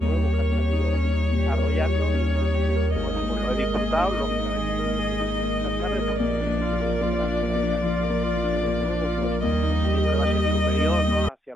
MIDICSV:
0, 0, Header, 1, 6, 480
1, 0, Start_track
1, 0, Tempo, 811908
1, 1748, Time_signature, 4, 2, 24, 8
1, 6676, End_track
2, 0, Start_track
2, 0, Title_t, "Violin"
2, 0, Program_c, 0, 40
2, 0, Note_on_c, 0, 73, 55
2, 1721, Note_off_c, 0, 73, 0
2, 1742, Note_on_c, 0, 75, 59
2, 3640, Note_off_c, 0, 75, 0
2, 3663, Note_on_c, 0, 74, 63
2, 5558, Note_off_c, 0, 74, 0
2, 5579, Note_on_c, 0, 75, 73
2, 6676, Note_off_c, 0, 75, 0
2, 6676, End_track
3, 0, Start_track
3, 0, Title_t, "Viola"
3, 0, Program_c, 1, 41
3, 0, Note_on_c, 1, 63, 45
3, 66, Note_on_c, 1, 67, 45
3, 75, Note_off_c, 1, 63, 0
3, 192, Note_on_c, 1, 70, 42
3, 201, Note_off_c, 1, 67, 0
3, 308, Note_on_c, 1, 67, 47
3, 317, Note_off_c, 1, 70, 0
3, 429, Note_on_c, 1, 63, 43
3, 438, Note_off_c, 1, 67, 0
3, 550, Note_on_c, 1, 61, 43
3, 559, Note_off_c, 1, 63, 0
3, 669, Note_on_c, 1, 63, 38
3, 678, Note_off_c, 1, 61, 0
3, 786, Note_off_c, 1, 63, 0
3, 789, Note_on_c, 1, 67, 52
3, 903, Note_on_c, 1, 70, 47
3, 912, Note_off_c, 1, 67, 0
3, 1026, Note_on_c, 1, 67, 42
3, 1035, Note_off_c, 1, 70, 0
3, 1148, Note_on_c, 1, 63, 43
3, 1157, Note_off_c, 1, 67, 0
3, 1268, Note_on_c, 1, 61, 49
3, 1276, Note_off_c, 1, 63, 0
3, 1389, Note_on_c, 1, 63, 45
3, 1398, Note_off_c, 1, 61, 0
3, 1505, Note_on_c, 1, 67, 54
3, 1514, Note_off_c, 1, 63, 0
3, 1630, Note_on_c, 1, 70, 44
3, 1639, Note_off_c, 1, 67, 0
3, 1743, Note_off_c, 1, 70, 0
3, 1746, Note_on_c, 1, 58, 54
3, 1866, Note_on_c, 1, 63, 48
3, 1875, Note_off_c, 1, 58, 0
3, 1986, Note_on_c, 1, 68, 44
3, 1995, Note_off_c, 1, 63, 0
3, 2107, Note_on_c, 1, 70, 50
3, 2116, Note_off_c, 1, 68, 0
3, 2225, Note_on_c, 1, 68, 47
3, 2234, Note_off_c, 1, 70, 0
3, 2347, Note_on_c, 1, 63, 52
3, 2356, Note_off_c, 1, 68, 0
3, 2473, Note_on_c, 1, 58, 46
3, 2482, Note_off_c, 1, 63, 0
3, 2594, Note_on_c, 1, 63, 51
3, 2603, Note_off_c, 1, 58, 0
3, 2704, Note_off_c, 1, 63, 0
3, 2708, Note_on_c, 1, 68, 54
3, 2830, Note_on_c, 1, 70, 48
3, 2839, Note_off_c, 1, 68, 0
3, 2949, Note_on_c, 1, 68, 52
3, 2958, Note_off_c, 1, 70, 0
3, 3073, Note_on_c, 1, 63, 46
3, 3082, Note_off_c, 1, 68, 0
3, 3194, Note_on_c, 1, 58, 48
3, 3203, Note_off_c, 1, 63, 0
3, 3310, Note_on_c, 1, 63, 49
3, 3319, Note_off_c, 1, 58, 0
3, 3427, Note_on_c, 1, 68, 54
3, 3436, Note_off_c, 1, 63, 0
3, 3550, Note_on_c, 1, 70, 55
3, 3559, Note_off_c, 1, 68, 0
3, 3665, Note_off_c, 1, 70, 0
3, 3668, Note_on_c, 1, 58, 54
3, 3789, Note_on_c, 1, 62, 52
3, 3798, Note_off_c, 1, 58, 0
3, 3909, Note_on_c, 1, 65, 54
3, 3918, Note_off_c, 1, 62, 0
3, 4027, Note_on_c, 1, 70, 54
3, 4036, Note_off_c, 1, 65, 0
3, 4145, Note_on_c, 1, 65, 55
3, 4154, Note_off_c, 1, 70, 0
3, 4269, Note_on_c, 1, 62, 57
3, 4278, Note_off_c, 1, 65, 0
3, 4390, Note_on_c, 1, 58, 55
3, 4399, Note_off_c, 1, 62, 0
3, 4507, Note_on_c, 1, 62, 58
3, 4516, Note_off_c, 1, 58, 0
3, 4626, Note_off_c, 1, 62, 0
3, 4630, Note_on_c, 1, 65, 64
3, 4750, Note_on_c, 1, 70, 62
3, 4759, Note_off_c, 1, 65, 0
3, 4867, Note_on_c, 1, 65, 60
3, 4876, Note_off_c, 1, 70, 0
3, 4988, Note_on_c, 1, 62, 53
3, 4997, Note_off_c, 1, 65, 0
3, 5104, Note_on_c, 1, 58, 61
3, 5113, Note_off_c, 1, 62, 0
3, 5223, Note_on_c, 1, 62, 53
3, 5231, Note_off_c, 1, 58, 0
3, 5342, Note_on_c, 1, 65, 61
3, 5351, Note_off_c, 1, 62, 0
3, 5460, Note_on_c, 1, 70, 54
3, 5469, Note_off_c, 1, 65, 0
3, 5570, Note_off_c, 1, 70, 0
3, 5574, Note_on_c, 1, 58, 63
3, 5693, Note_on_c, 1, 63, 61
3, 5702, Note_off_c, 1, 58, 0
3, 5819, Note_on_c, 1, 67, 56
3, 5828, Note_off_c, 1, 63, 0
3, 5940, Note_on_c, 1, 70, 66
3, 5949, Note_off_c, 1, 67, 0
3, 6058, Note_on_c, 1, 67, 60
3, 6067, Note_off_c, 1, 70, 0
3, 6180, Note_on_c, 1, 63, 57
3, 6189, Note_off_c, 1, 67, 0
3, 6300, Note_on_c, 1, 58, 62
3, 6309, Note_off_c, 1, 63, 0
3, 6419, Note_on_c, 1, 63, 56
3, 6427, Note_off_c, 1, 58, 0
3, 6541, Note_off_c, 1, 63, 0
3, 6545, Note_on_c, 1, 67, 71
3, 6671, Note_off_c, 1, 67, 0
3, 6676, End_track
4, 0, Start_track
4, 0, Title_t, "Felt piano"
4, 0, Program_c, 2, 0
4, 0, Control_c, 2, 64, 127
4, 0, Note_on_c, 2, 39, 47
4, 0, Note_on_c, 2, 58, 39
4, 144, Note_on_c, 2, 67, 36
4, 241, Note_off_c, 2, 58, 0
4, 302, Note_on_c, 2, 58, 41
4, 402, Note_off_c, 2, 67, 0
4, 462, Note_on_c, 2, 67, 42
4, 561, Note_off_c, 2, 58, 0
4, 619, Note_on_c, 2, 58, 36
4, 721, Note_off_c, 2, 67, 0
4, 762, Note_off_c, 2, 39, 0
4, 782, Note_on_c, 2, 46, 40
4, 880, Note_off_c, 2, 58, 0
4, 944, Note_on_c, 2, 58, 41
4, 1042, Note_off_c, 2, 46, 0
4, 1105, Note_on_c, 2, 67, 35
4, 1202, Note_off_c, 2, 58, 0
4, 1266, Note_on_c, 2, 58, 40
4, 1363, Note_off_c, 2, 67, 0
4, 1425, Note_on_c, 2, 67, 46
4, 1523, Note_off_c, 2, 58, 0
4, 1587, Note_on_c, 2, 58, 46
4, 1682, Note_off_c, 2, 67, 0
4, 1747, Note_off_c, 2, 58, 0
4, 1750, Note_on_c, 2, 44, 49
4, 1758, Control_c, 2, 64, 0
4, 1836, Control_c, 2, 64, 127
4, 1906, Note_on_c, 2, 58, 39
4, 2069, Note_on_c, 2, 68, 40
4, 2162, Note_off_c, 2, 58, 0
4, 2228, Note_on_c, 2, 58, 46
4, 2324, Note_off_c, 2, 68, 0
4, 2389, Note_on_c, 2, 68, 44
4, 2483, Note_off_c, 2, 58, 0
4, 2546, Note_on_c, 2, 58, 44
4, 2644, Note_off_c, 2, 68, 0
4, 2684, Note_off_c, 2, 44, 0
4, 2709, Note_on_c, 2, 51, 42
4, 2803, Note_off_c, 2, 58, 0
4, 2869, Note_on_c, 2, 58, 41
4, 2964, Note_off_c, 2, 51, 0
4, 3028, Note_on_c, 2, 68, 44
4, 3124, Note_off_c, 2, 58, 0
4, 3188, Note_on_c, 2, 58, 42
4, 3284, Note_off_c, 2, 68, 0
4, 3347, Note_on_c, 2, 68, 52
4, 3444, Note_off_c, 2, 58, 0
4, 3504, Note_on_c, 2, 58, 48
4, 3603, Note_off_c, 2, 68, 0
4, 3665, Note_off_c, 2, 58, 0
4, 3665, Note_on_c, 2, 46, 53
4, 3678, Control_c, 2, 64, 0
4, 3788, Control_c, 2, 64, 127
4, 3822, Note_on_c, 2, 58, 48
4, 3984, Note_on_c, 2, 65, 45
4, 4080, Note_off_c, 2, 58, 0
4, 4143, Note_on_c, 2, 58, 57
4, 4241, Note_off_c, 2, 65, 0
4, 4308, Note_on_c, 2, 65, 51
4, 4402, Note_off_c, 2, 58, 0
4, 4467, Note_on_c, 2, 58, 50
4, 4564, Note_off_c, 2, 65, 0
4, 4603, Note_off_c, 2, 46, 0
4, 4630, Note_on_c, 2, 53, 50
4, 4724, Note_off_c, 2, 58, 0
4, 4788, Note_on_c, 2, 58, 54
4, 4884, Note_off_c, 2, 53, 0
4, 4946, Note_on_c, 2, 65, 50
4, 5042, Note_off_c, 2, 58, 0
4, 5106, Note_on_c, 2, 58, 49
4, 5201, Note_off_c, 2, 65, 0
4, 5262, Note_on_c, 2, 65, 61
4, 5360, Note_off_c, 2, 58, 0
4, 5424, Note_on_c, 2, 58, 58
4, 5518, Note_off_c, 2, 65, 0
4, 5577, Note_on_c, 2, 39, 62
4, 5583, Note_off_c, 2, 58, 0
4, 5593, Control_c, 2, 64, 0
4, 5698, Control_c, 2, 64, 127
4, 5737, Note_on_c, 2, 58, 53
4, 5900, Note_on_c, 2, 67, 48
4, 5995, Note_off_c, 2, 58, 0
4, 6061, Note_on_c, 2, 58, 62
4, 6158, Note_off_c, 2, 67, 0
4, 6219, Note_on_c, 2, 67, 56
4, 6319, Note_off_c, 2, 58, 0
4, 6385, Note_on_c, 2, 58, 50
4, 6479, Note_off_c, 2, 67, 0
4, 6519, Note_off_c, 2, 39, 0
4, 6547, Note_on_c, 2, 46, 53
4, 6643, Note_off_c, 2, 58, 0
4, 6676, Note_off_c, 2, 46, 0
4, 6676, End_track
5, 0, Start_track
5, 0, Title_t, "Cello"
5, 0, Program_c, 3, 42
5, 0, Note_on_c, 3, 55, 48
5, 1745, Note_on_c, 3, 56, 56
5, 1754, Note_off_c, 3, 55, 0
5, 3668, Note_on_c, 3, 53, 73
5, 3676, Note_off_c, 3, 56, 0
5, 5576, Note_off_c, 3, 53, 0
5, 5579, Note_on_c, 3, 55, 76
5, 6676, Note_off_c, 3, 55, 0
5, 6676, End_track
6, 0, Start_track
6, 0, Title_t, "Sub bass"
6, 0, Program_c, 4, 38
6, 0, Note_on_c, 4, 39, 62
6, 1750, Note_on_c, 4, 32, 56
6, 1759, Note_off_c, 4, 39, 0
6, 3669, Note_on_c, 4, 34, 64
6, 3678, Note_off_c, 4, 32, 0
6, 5584, Note_on_c, 4, 39, 64
6, 5593, Note_off_c, 4, 34, 0
6, 6676, Note_off_c, 4, 39, 0
6, 6676, End_track
0, 0, End_of_file